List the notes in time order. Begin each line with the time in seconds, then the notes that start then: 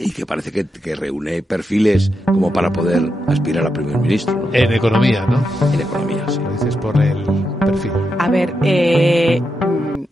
1.94 G2
2.28 G3
2.61 G2
2.95 B3
3.28 D3
3.61 D3
3.95 B2
4.28 G3
4.61 G2
4.95 G3
5.28 B2
5.61 D3
5.95 G3
6.28 D3
6.61 B2
6.95 D3
7.28 G2
7.61 G3
7.95 G2
8.28 B3
8.61 D3
8.95 D3
9.28 B2
9.61 G3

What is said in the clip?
y que parece que, reúne perfiles como para poder aspirar a primer ministro, ¿no? En economía, ¿no? En economía, sí. Lo dices por el perfil. A ver, eh, mm,